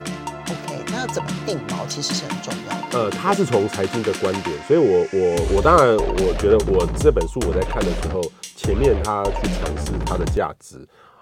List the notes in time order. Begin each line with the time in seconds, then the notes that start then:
Already playing: D2 D3 F4 E5, riser
0.07 snare, closed hi-hat
0.27 closed hi-hat, low woodblock
0.47 snare, closed hi-hat
0.68 closed hi-hat, low woodblock
0.88 snare, closed hi-hat
1.09 closed hi-hat, low woodblock
1.20 low woodblock
1.29 snare, closed hi-hat
1.50 closed hi-hat
1.70 snare, closed hi-hat
1.90 closed hi-hat
2.11 F5, snare, closed hi-hat
2.31 snare, closed hi-hat, low woodblock
2.52 snare, closed hi-hat
2.72 snare, closed hi-hat, low woodblock
2.83 low woodblock
2.92 snare, closed hi-hat
3.13 snare, closed hi-hat
3.33 snare, closed hi-hat
3.54 snare, closed hi-hat, low woodblock
3.74 snare, closed hi-hat
3.85 snare
3.94 snare, closed hi-hat, low woodblock
4.05 snare
4.15 snare, closed hi-hat
4.26 snare
4.35 snare, closed hi-hat, low woodblock
4.46 snare, low woodblock
5.37 D2, kick, closed hi-hat, crash
5.58 closed hi-hat, low woodblock
5.78 closed hi-hat
5.98 E1, closed hi-hat, low woodblock
6.10 low woodblock
6.19 E1, snare, closed hi-hat
6.39 D2, closed hi-hat
6.60 A1, closed hi-hat
6.80 open hi-hat, low woodblock
7.01 kick, closed hi-hat
7.21 closed hi-hat, low woodblock
7.41 C2, closed hi-hat
7.62 E1, closed hi-hat, low woodblock
7.73 low woodblock
7.82 E1, snare, closed hi-hat
8.03 D2, closed hi-hat
8.23 closed hi-hat
8.43 open hi-hat
8.64 D2, kick, closed hi-hat
8.84 closed hi-hat, low woodblock
9.05 closed hi-hat
9.25 E1, closed hi-hat, low woodblock
9.36 low woodblock
9.45 E1, snare, closed hi-hat
9.66 D2, closed hi-hat
9.86 A1, closed hi-hat
10.07 open hi-hat, low woodblock
10.27 kick, closed hi-hat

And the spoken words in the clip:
OK，那怎么定锚，其实是很重要的。呃，他是从财经的观点，所以我我我当然我觉得我这本书我在看的时候，前面他去阐释它的价值。